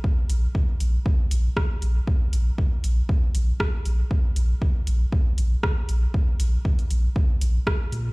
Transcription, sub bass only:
X:1
M:4/4
L:1/8
Q:"Swing 16ths" 1/4=118
K:Bblyd
V:1 name="Sub bass" clef=bass
z B,,, z B,,, z B,,, z B,,, | z B,,, z B,,, z B,,, z B,,, | z B,,, z B,,, z B,,, z B,,, | z B,,, z B,,, z B,,, z B,, |]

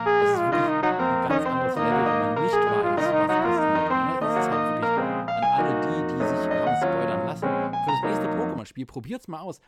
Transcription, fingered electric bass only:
X:1
M:4/4
L:1/8
Q:1/4=196
K:Bbm
V:1 name="Fingered electric bass" clef=bass
B,,,3 C,,3 F,,2- | F,,3 E,,3 B,,,2- | B,,,3 C,,3 F,,2- | F,,3 E,,3 B,,,2- |
B,,,3 C,,3 F,,2- | F,,3 E,,3 B,,,2- | B,,,3 C,,3 F,,2 |]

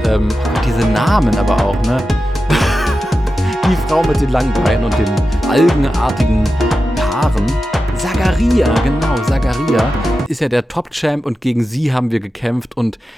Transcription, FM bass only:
X:1
M:4/4
L:1/16
Q:"Swing 16ths" 1/4=117
K:F#
V:1 name="FM bass" clef=bass
C,,4 G,,, z G,,, z3 G,,,4- G,,, z | F,,,4 F,, z C,, z3 F,, z4 F,,, | F,,,4 F,, z C,, z2 C,, z4 A,,, z | C,,4 G,,, z G,,, z3 G,,, z4 C,, |
C,,4 G,,, z G,,, z2 B,,, z4 G,,, z |]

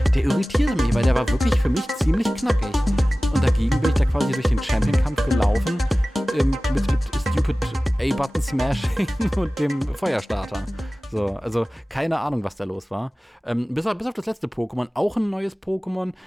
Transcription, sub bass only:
X:1
M:4/4
L:1/16
Q:1/4=123
K:Cm
V:1 name="Sub bass" clef=bass
z C,, z4 G,,, z E,, z G,,, C,, z B,,, z2 | C,, z4 z G,,,3 z G,,, E,, z B,,, z C,, | z C,, z4 G,,, z E,, z G,,, C,, z B,,, z G,,, | C,, z4 z G,,,3 z G,,, E,, z B,,, z C,, |
z C,, z4 G,,, z E,, z G,,, C,, z B,,, z2 | C,, z4 z G,,,3 z G,,, E,, z B,,, z C,, | z C,, z4 G,,, z E,, z G,,, C,, z B,,, z2 |]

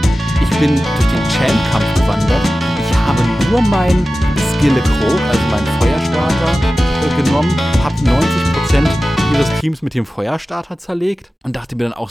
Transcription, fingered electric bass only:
X:1
M:12/8
L:1/8
Q:3/8=125
K:A
V:1 name="Fingered electric bass" clef=bass
A,,,3 E,,2 A,,, A,,,3 A,,,3 | A,,,3 E,,2 A,,, A,,,3 A,,,3 | D,,3 A,,,2 D,, D,,3 D,,3 | E,,3 B,,,2 E,, E,,3 E,,3 |
A,,,3 E,,2 A,,, A,,,3 A,,,3 |]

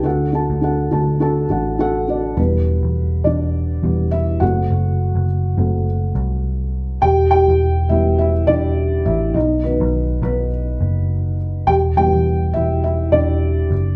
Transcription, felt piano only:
X:1
M:4/4
L:1/8
Q:"Swing 16ths" 1/4=103
K:Em
V:1 name="Felt piano"
[DFAf] [DFAa] [DFAf] [DFAa] [DFAa] [DFAf] [DFAf] [DFAd] | B3 [Dd]3 [Ee] [Ff]- | [Ff]4- [Ff] z3 | [Gg] [Gg]2 [Ee] [Ee] [Dd]2 [Ee] |
[^D^d] B2 [B,B]4 z | [Gg] [Gg]2 [Ee] [Ee] [Dd]3 |]
V:2 name="Felt piano" clef=bass
D,3 z4 z | [E,G,B,]3 z2 [E,G,B,] z [F,A,C]- | [F,A,C]2 z [F,A,C] z4 | z3 [E,G,B,] z4 |
z [^D,F,B,]3 z4 | z [E,G,B,]6 z |]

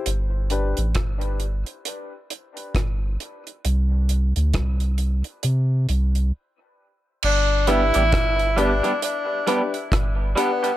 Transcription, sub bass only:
X:1
M:4/4
L:1/16
Q:"Swing 16ths" 1/4=67
K:G
V:1 name="Sub bass" clef=bass
G,,,3 A,,, G,,,3 z4 z G,,,2 z2 | C,,3 D,, C,,3 z C,2 C,,2 z4 | G,,,3 A,,, G,,,3 z4 z G,,,2 z2 |]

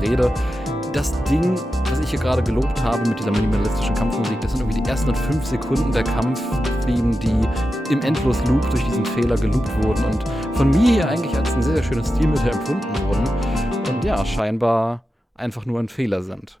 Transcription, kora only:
X:1
M:4/4
L:1/16
Q:"Swing 16ths" 1/4=100
K:Cmix
V:1 name="Kora"
c C c z E z B,2 C z2 C G z3 | z C C G c B, G, B, z C C G, C4 | c C c z E z B,2 C z2 C G z3 | z C C G c B, G, B, z C C G, C4 |
c C c z E z B,2 C z2 C G z3 | z C C G c B, G, B, z C C G, C4 |]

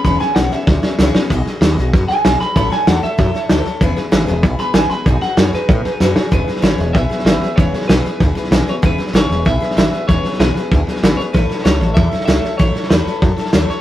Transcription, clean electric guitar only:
X:1
M:4/4
L:1/8
Q:1/4=191
K:E
V:1 name="Clean electric guitar"
b g f e4 z | z4 z g2 b | b g f e4 z | z4 z b g b |
g f c B4 c | B2 c2 e2 e2 | c2 B2 z3 c | B2 c2 e2 e2 |
c2 B2 z3 c | B2 c2 e2 e2 | c2 B2 z3 c |]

